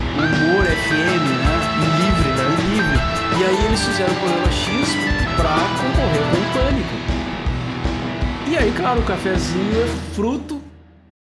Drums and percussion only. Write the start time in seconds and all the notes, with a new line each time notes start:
0.33 snare, crash
0.61 kick
0.69 kick, crash, shaker
0.87 shaker
1.08 snare, crash, shaker
1.26 shaker
1.45 kick, crash, shaker
1.62 shaker
1.81 snare, crash, shaker
2.01 shaker
2.10 kick, shaker
2.19 kick, crash, shaker
2.37 shaker
2.56 snare, crash, shaker
2.74 shaker
2.86 shaker
2.95 kick, crash, shaker
3.15 shaker
3.32 snare, crash, shaker
3.53 shaker
3.61 kick, shaker
3.69 kick, crash
3.73 shaker
3.91 shaker
4.07 snare, crash, shaker
4.27 shaker
4.36 shaker
4.44 kick, crash, shaker
4.63 shaker
4.82 snare, crash, shaker
5.00 shaker
5.10 kick, shaker
5.19 kick, crash, shaker
5.38 kick, shaker
5.49 shaker
5.57 snare, crash, shaker
5.76 shaker
5.87 shaker
5.94 kick, crash, shaker
6.14 shaker
6.24 shaker
6.33 snare, crash, shaker
6.53 shaker
6.61 kick
6.70 kick, crash
7.08 kick, snare, open hi-hat
7.46 kick, open hi-hat
7.84 kick, snare, open hi-hat
8.21 kick, open hi-hat
8.59 kick, snare, open hi-hat
8.97 kick, open hi-hat
9.35 kick, snare, open hi-hat
9.72 snare, floor tom, crash